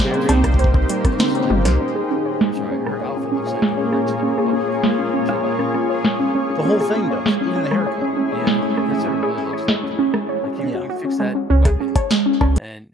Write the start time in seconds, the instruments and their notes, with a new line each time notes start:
Already playing: ambient pad A#3 D#4 G4 C5, synth texture C5
0.00 synth pluck G3
0.14 synth pluck C4, closed hi-hat
0.29 sub bass C2, synth pluck C4, closed hi-hat, cowbell
0.44 synth pluck G3, kick, cross-stick, closed hi-hat
0.54 kick
0.59 synth pluck C5, closed hi-hat
0.64 kick
0.74 synth pluck C4, kick
0.89 synth pluck G3, closed hi-hat
1.05 synth pluck C4, kick, cross-stick, closed hi-hat
1.20 synth pluck C4, snare, closed hi-hat
1.35 synth pluck C4, closed hi-hat
1.50 sub bass G1, synth pluck F4, high tom
1.65 sub bass C2, synth pluck C5, cross-stick, snare, closed hi-hat
1.80 ambient pad A#3 F4 G#4 C#5, synth pluck C#4, synth texture G#4
1.95 synth pluck G#4
2.11 synth pluck C#4, open hi-hat
2.26 synth pluck C#5
2.41 synth pluck G#3, snare
2.56 synth pluck C#4
2.71 synth pluck C#4
2.86 synth pluck G#3, cross-stick
3.01 synth pluck C#5
3.17 synth pluck C#4
3.32 synth pluck C#4
3.47 synth pluck C#5
3.62 synth pluck G#3, snare
3.77 synth pluck C#4, open hi-hat
3.92 synth pluck C#4, cross-stick
4.07 synth pluck C#4
4.23 synth pluck C#4
4.38 synth pluck G#4, cross-stick
4.53 synth pluck C#4
4.61 open hi-hat
4.68 synth pluck C#5
4.83 synth pluck G#3, snare
4.98 synth pluck C#4
5.14 synth pluck C#4
5.29 synth pluck G#3, cross-stick
5.44 synth pluck C#5
5.59 synth pluck C#4, cross-stick
5.74 synth pluck C#4, cross-stick
5.89 synth pluck C#5
6.05 synth pluck G#3, snare
6.20 synth pluck C#4
6.35 synth pluck C#4
6.50 synth pluck C#4
6.65 ambient pad A3 E4 G#4, synth pluck C#4
6.80 synth pluck G#4, cross-stick
6.96 synth pluck C#4, open hi-hat
7.11 synth pluck C#5
7.26 synth pluck G#3, snare
7.41 synth pluck C#4
7.56 synth pluck C#4
7.71 synth pluck G#3, cross-stick
7.87 synth pluck C#5
8.02 synth pluck C#4
8.17 synth pluck C#4
8.32 synth pluck C#5
8.47 synth pluck G#3, snare
8.62 synth pluck C#4, open hi-hat
8.77 synth pluck C#4, cross-stick
8.93 synth pluck C#4
9.08 synth pluck C#4
9.23 synth pluck G#4, cross-stick
9.38 synth pluck C#4, open hi-hat
9.53 synth pluck C#5
9.68 synth pluck G#3, snare
9.84 synth pluck C#4
9.99 synth pluck C#4
10.14 synth pluck G#3, cross-stick
10.29 synth pluck C#5
10.44 synth pluck C#4
10.59 synth pluck C#4
10.74 synth pluck F#4
10.90 synth pluck F#4
11.05 synth pluck C#4
11.20 synth pluck G#3
11.35 synth pluck C#4
11.50 sub bass C#2, ambient pad A#3 F4 G#4 C#5, synth pluck C#4
11.65 synth pluck G#4, kick, cross-stick, closed hi-hat
11.80 synth pluck C#4
11.96 synth pluck C#5, kick, closed hi-hat, cowbell
12.11 synth pluck G#3, snare
12.26 synth pluck C#4
12.41 sub bass C#2, synth pluck C#4, kick, cross-stick, cowbell